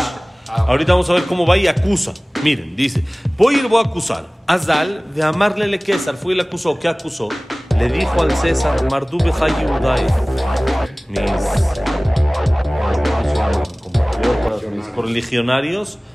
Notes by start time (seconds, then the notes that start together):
0.17 cross-stick
0.46 closed hi-hat
0.57 kick, closed hi-hat
0.87 kick, cross-stick
1.06 closed hi-hat
1.18 snare, closed hi-hat
1.47 kick
1.66 closed hi-hat
1.77 kick, closed hi-hat
1.95 cross-stick
2.16 closed hi-hat
2.36 snare, closed hi-hat
2.84 closed hi-hat
2.96 kick
3.13 closed hi-hat
3.25 kick
3.43 closed hi-hat
3.55 snare, closed hi-hat
3.85 kick
4.03 closed hi-hat
4.15 closed hi-hat
4.62 kick, closed hi-hat
4.74 snare, closed hi-hat
5.22 closed hi-hat
5.33 kick, closed hi-hat
5.63 kick, cross-stick
5.81 closed hi-hat
5.93 snare, closed hi-hat
6.22 kick
6.40 closed hi-hat
6.52 kick
6.61 closed hi-hat
6.70 cross-stick
6.76 cross-stick
6.81 cross-stick
6.91 cross-stick
6.99 closed hi-hat
7.31 snare
7.51 snare
7.71 A1, kick, closed hi-hat, tambourine
7.89 C2, tambourine
8.00 tambourine
8.19 closed hi-hat, tambourine
8.30 snare, closed hi-hat, tambourine
8.48 C2, tambourine
8.60 tambourine
8.78 closed hi-hat, tambourine
8.90 closed hi-hat, tambourine
9.07 tambourine
9.19 A1, kick, tambourine
9.38 tambourine
9.49 snare, closed hi-hat, tambourine
9.67 cross-stick, tambourine
9.70 cross-stick
9.73 cross-stick
9.76 cross-stick
9.79 A1, cross-stick
9.83 cross-stick
9.88 cross-stick
9.92 cross-stick
9.97 closed hi-hat, tambourine
10.08 kick, closed hi-hat, tambourine
10.27 C2, tambourine
10.38 cross-stick, tambourine
10.56 closed hi-hat, tambourine
10.68 snare, closed hi-hat, tambourine
10.86 tambourine
10.97 tambourine
11.16 G1, closed hi-hat, tambourine
11.27 closed hi-hat, tambourine
11.46 cross-stick, tambourine
11.57 kick, tambourine
11.75 G1, closed hi-hat, tambourine
11.87 snare, closed hi-hat, tambourine
12.05 A1, kick, tambourine
12.16 D2, kick, tambourine
12.34 closed hi-hat, tambourine
12.46 A#1, kick, closed hi-hat, tambourine
12.64 D2, tambourine
12.94 tambourine
13.06 snare, closed hi-hat, tambourine
13.24 D2, tambourine
13.35 tambourine
13.53 closed hi-hat, tambourine
13.65 closed hi-hat, tambourine
13.70 closed hi-hat
13.74 closed hi-hat
13.78 closed hi-hat
13.83 closed hi-hat, tambourine
13.86 closed hi-hat
13.89 closed hi-hat
13.92 A#1, kick, closed hi-hat, tambourine
14.13 closed hi-hat, tambourine
14.24 snare, closed hi-hat, tambourine
14.43 cross-stick, tambourine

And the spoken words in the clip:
Ah, ah. Ahorita vamos a ver cómo va y acusa. Miren, dice, voy a ir, voy a acusar. Azal, de amarle le César, fue y le acusó. ¿Qué acusó? Le dijo al César, Mardube Hayudae, ¿Qué? mis, eh, ¿cómo se llaman? Compatriotas, mis Correligionarios.